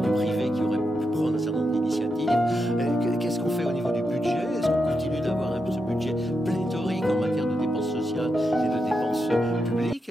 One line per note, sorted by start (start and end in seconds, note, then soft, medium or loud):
0.03 2.26 G#2 medium
0.03 2.36 B4 medium
0.22 1.13 D#3 soft
0.41 1.52 B3 medium
0.59 0.93 D#4 medium
0.78 1.32 G#4 medium
0.95 1.72 D#4 soft
1.15 2.26 D#3 medium
1.34 1.91 G#4 soft
1.53 2.27 B3 medium
1.73 2.09 D#4 medium
1.92 2.29 G#4 medium
2.11 2.29 D#4 medium
2.28 4.61 A#2 medium
2.28 4.19 F5 medium
2.50 3.44 F3 soft
2.69 3.84 A#3 medium
2.87 3.24 D4 medium
3.06 4.24 F4 soft
3.26 4.03 D4 soft
3.45 4.62 F3 medium
3.66 3.84 D5 soft
3.85 4.63 A#3 soft
3.85 4.22 D5 medium
4.05 4.44 D4 soft
4.25 4.64 F4 soft
4.25 4.63 F5 medium
4.46 4.65 D4 soft
4.63 6.99 D#2 medium
4.63 7.09 D#5 medium
4.86 5.86 A#2 soft
5.07 6.26 D#3 soft
5.27 5.66 F#3 medium
5.48 6.64 A#3 soft
5.68 6.46 F#3 soft
5.87 7.00 A#2 medium
6.08 7.01 A#4 soft
6.28 7.01 D#3 soft
6.47 6.84 F#3 medium
6.66 7.02 A#3 soft
6.85 7.03 F#3 soft
7.02 9.27 G#2 medium
7.02 8.14 B4 medium
7.22 8.14 D#3 soft
7.40 8.51 B3 medium
7.59 7.95 D#4 medium
7.77 8.33 G#4 soft
7.97 8.70 D#4 soft
8.15 9.27 D#3 medium
8.15 8.33 B4 medium
8.34 8.90 G#4 soft
8.34 8.52 D#5 medium
8.52 9.28 B3 soft
8.52 8.89 F#5 medium
8.72 9.09 D#4 medium
8.91 9.29 G#4 medium
8.91 9.28 G#5 medium
9.11 9.30 D#4 medium
9.30 9.93 A#2 medium
9.30 9.93 A#4 medium
9.50 9.93 F3 soft
9.71 9.93 A#3 medium